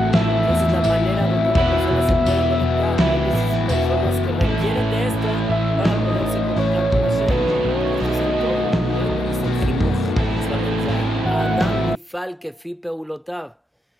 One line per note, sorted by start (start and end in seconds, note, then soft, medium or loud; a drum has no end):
0.00 0.12 A1 loud
0.00 0.11 A2 loud
0.00 0.13 E3 medium
0.00 0.13 E3 loud
0.00 0.49 E3 medium
0.00 0.12 A3 loud
0.00 0.13 A3 medium
0.00 0.12 C4 loud
0.00 0.14 C4 medium
0.00 0.85 C4 medium
0.00 0.14 E4 medium
0.00 0.15 E4 loud
0.00 0.15 E4 medium
0.00 1.56 F#4 medium
0.00 0.12 A4 loud
0.00 0.16 F#5 loud
0.13 0.47 A1 loud
0.13 0.84 A2 loud
0.13 0.84 E3 loud
0.13 0.50 A3 loud
0.13 0.49 C4 loud
0.13 0.85 E4 medium
0.13 0.48 E4 loud
0.13 1.55 A4 loud
0.13 1.55 E5 loud
0.13 snare loud
0.13 crash medium
0.49 0.83 E2 medium
0.49 1.56 E3 medium
0.49 0.84 A3 medium
0.49 0.85 C4 medium
0.49 0.86 E4 medium
0.68 snare soft
0.84 1.18 A1 medium
0.84 1.56 E3 medium
0.84 1.54 A3 medium
0.84 1.54 C4 medium
0.84 2.27 E4 medium
0.84 1.57 E4 medium
0.84 tambourine loud
0.84 crash medium
1.20 1.54 A1 medium
1.20 1.56 C4 medium
1.55 1.89 E1 loud
1.55 2.63 E2 loud
1.55 2.63 B2 loud
1.55 3.33 E3 medium
1.55 2.25 E3 loud
1.55 2.96 F#3 loud
1.55 2.26 B3 loud
1.55 2.27 E4 loud
1.55 2.28 F#4 loud
1.55 2.97 B4 loud
1.55 3.66 E5 loud
1.55 kick loud
1.55 crash medium
1.91 2.25 E1 loud
1.91 3.70 B3 medium
2.09 kick loud
2.26 2.60 E1 medium
2.26 2.97 E3 medium
2.26 2.98 B3 medium
2.26 2.98 E4 medium
2.26 2.99 F#4 medium
2.26 tambourine loud
2.26 crash medium
2.62 2.96 E1 medium
2.62 4.42 F#4 medium
2.97 3.32 C#2 loud
2.97 3.69 E2 medium
2.97 3.70 B2 loud
2.97 3.35 E3 loud
2.97 4.39 F#3 medium
2.97 3.34 B3 loud
2.97 3.69 E4 medium
2.97 3.34 E4 loud
2.97 3.33 F#4 loud
2.97 4.40 B4 medium
2.97 snare loud
2.97 crash medium
3.33 3.67 A1 medium
3.33 4.39 E3 medium
3.33 3.68 E3 medium
3.33 3.69 B3 medium
3.33 3.70 E4 medium
3.33 3.71 F#4 medium
3.53 snare soft
3.69 4.04 E1 loud
3.69 4.39 E3 medium
3.69 4.40 B3 medium
3.69 4.41 E4 medium
3.69 4.40 E4 medium
3.69 4.40 F#4 medium
3.69 tambourine medium
3.69 crash medium
4.05 4.39 F#1 loud
4.05 4.41 B3 medium
4.41 4.72 A1 medium
4.41 5.49 A2 medium
4.41 6.19 E3 medium
4.41 5.12 E3 loud
4.41 5.14 A3 medium
4.41 5.14 C#4 medium
4.41 5.15 E4 loud
4.41 7.31 A4 medium
4.41 kick loud
4.41 open hi-hat soft
4.60 snare soft
4.76 5.08 A1 medium
4.76 5.12 A3 medium
5.13 5.44 A1 medium
5.13 5.84 E3 medium
5.13 6.56 A3 medium
5.13 5.51 A3 medium
5.13 5.49 C#4 medium
5.13 5.47 E4 medium
5.13 open hi-hat soft
5.49 5.80 A1 medium
5.49 5.85 A3 medium
5.49 5.85 C#4 medium
5.49 5.85 E4 medium
5.49 5.88 E5 loud
5.84 6.16 A1 medium
5.84 6.93 A2 medium
5.84 6.56 E3 medium
5.84 6.57 A3 medium
5.84 7.29 C#4 medium
5.84 6.57 C#4 loud
5.84 6.58 E4 medium
5.84 6.60 D#5 loud
5.84 snare loud
5.84 open hi-hat medium
6.20 6.51 A1 medium
6.20 6.92 E3 medium
6.56 6.87 A1 loud
6.56 7.27 E3 medium
6.56 7.64 A3 medium
6.56 7.30 A3 medium
6.56 7.28 C#4 medium
6.56 7.28 E4 medium
6.56 7.32 C#5 loud
6.56 open hi-hat soft
6.92 7.28 A#1 medium
6.92 7.29 E3 medium
6.92 kick medium
7.28 7.59 B1 medium
7.28 8.37 B2 medium
7.28 7.99 D#3 loud
7.28 8.01 F#3 medium
7.28 10.17 F#3 medium
7.28 8.01 A3 loud
7.28 8.01 B3 loud
7.28 10.18 D#4 medium
7.28 8.03 F#4 loud
7.28 10.17 A4 medium
7.28 7.67 B4 medium
7.28 kick loud
7.28 open hi-hat medium
7.47 snare soft
7.65 7.96 B1 medium
7.65 8.72 A3 medium
7.65 8.02 C#5 loud
8.00 8.62 B1 medium
8.00 8.72 D#3 medium
8.00 9.09 F#3 medium
8.00 8.38 A3 medium
8.00 8.37 B3 medium
8.00 8.36 F#4 medium
8.00 9.81 D#5 medium
8.00 open hi-hat medium
8.36 8.73 A3 medium
8.36 8.73 B3 medium
8.36 10.17 D#4 medium
8.36 8.75 F#4 medium
8.72 9.04 B1 medium
8.72 9.81 B2 medium
8.72 9.43 D#3 medium
8.72 10.17 A3 medium
8.72 9.44 A3 medium
8.72 9.45 B3 loud
8.72 9.46 F#4 loud
8.72 snare loud
8.72 open hi-hat medium
9.09 9.40 B1 loud
9.09 9.45 F#3 medium
9.44 9.76 B1 medium
9.44 10.14 D#3 medium
9.44 9.82 F#3 medium
9.44 10.15 A3 medium
9.44 10.15 B3 medium
9.44 10.18 F#4 medium
9.44 open hi-hat soft
9.63 kick medium
9.81 10.12 F#2 medium
9.81 10.17 F#3 medium
9.81 kick medium
10.16 10.47 A1 loud
10.16 11.25 A2 medium
10.16 10.88 E3 loud
10.16 10.88 F#3 medium
10.16 10.89 A3 loud
10.16 10.89 C4 loud
10.16 10.91 E4 loud
10.16 11.96 A4 medium
10.16 kick loud
10.16 open hi-hat medium
10.36 snare soft
10.53 10.84 A1 medium
10.53 11.61 C4 medium
10.89 11.20 A1 medium
10.89 11.61 E3 medium
10.89 11.96 F#3 medium
10.89 11.26 A3 medium
10.89 11.25 C4 medium
10.89 11.25 E4 medium
10.89 open hi-hat soft
11.25 11.56 A1 medium
11.25 11.61 A3 medium
11.25 11.62 C4 medium
11.25 11.63 E4 medium
11.25 11.96 E4 medium
11.25 11.64 F#5 loud
11.60 11.91 A1 medium
11.60 11.96 A2 medium
11.60 11.96 E3 medium
11.60 11.96 A3 loud
11.60 11.96 C4 medium
11.60 11.96 C4 loud
11.60 11.96 E4 loud
11.60 11.96 E5 loud
11.60 snare loud
11.60 open hi-hat soft